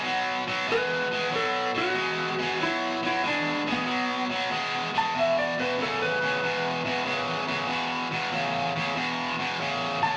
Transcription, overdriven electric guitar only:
X:1
M:4/4
L:1/8
Q:"Swing" 1/4=94
K:Bm
V:1 name="Overdriven electric guitar" clef=bass
[B,,F,] [B,,F,] [B,,^G,] [B,,G,] [B,,F,] [B,,F,] [B,,G,] [B,,G,] | [B,,F,] [B,,F,] [B,,^G,] [B,,G,] [B,,F,] [B,,F,] [B,,G,] [B,,G,] | [E,,B,,] [E,,B,,] [E,,C,] [E,,C,] [E,,B,,] [E,,B,,] [E,,C,] [E,,C,] | [E,,B,,] [E,,B,,] [E,,C,] [E,,C,] [E,,B,,] [E,,B,,] [E,,C,] [E,,C,] |]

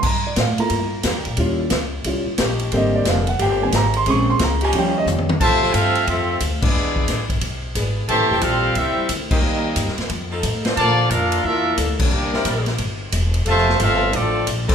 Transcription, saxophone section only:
X:1
M:4/4
L:1/8
Q:"Swing" 1/4=179
K:F
V:1 name="Saxophone section"
z6 [F,B,DG]2 | z6 [F,_D_EG]2 | [D,B,CG]3 z [D,B,CG]3 z | [F,B,_A]3 [F,_D_EG]3 z2 |
z [F,CFA]3 z4 | z6 [E,=B,D^G]2 | z [E,A,CG] z4 z [_E,B,CG] | z4 z [F,C_EA]2 [F,B,Dc]- |
[F,B,Dc]2 z4 [F,B,DA]2 | z [G,CEB]3 z4 | [F,CFA]3 z4 [G,C_EA] |]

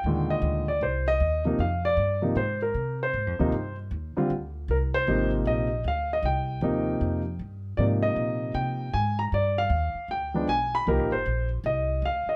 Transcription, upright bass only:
X:1
M:4/4
L:1/8
Q:"Swing" 1/4=155
K:Cm
V:1 name="Upright bass" clef=bass
E,,2 D,,2 C,,2 E,,2 | F,,2 G,,2 A,,2 C,2 | (3A,, F,, E,, G,,2 E,, z D,,2 | C,,2 A,,,2 B,,,2 D,,2 |
C,,2 E,,2 F,,2 G,,2 | A,,2 B,,2 C,2 A,,2 | G,,2 E,, z D,,2 =B,,,2 | (3C,, B,,, G,,, B,,,2 C,,2 D,, z |]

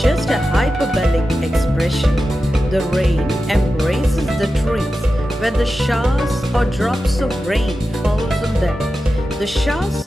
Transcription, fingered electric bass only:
X:1
M:4/4
L:1/16
Q:"Swing 16ths" 1/4=120
K:D
V:1 name="Fingered electric bass" clef=bass
A,,,3 G,,,2 z2 A,,,3 E,,3 C,,3 | D,,3 C,,2 z2 D,,3 A,,,2 B,,,2 C,,2 | D,,2 D,, D,,3 A,,,8 C,,2 | B,,,2 B,,, B,,,3 F,,8 A,,,2 |
G,,,2 G,,, G,,,3 D,,8 D,,2 |]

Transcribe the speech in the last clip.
just a hyperbolic expression. The rain embraces the trees when the showers or drops of rain falls on them. The showers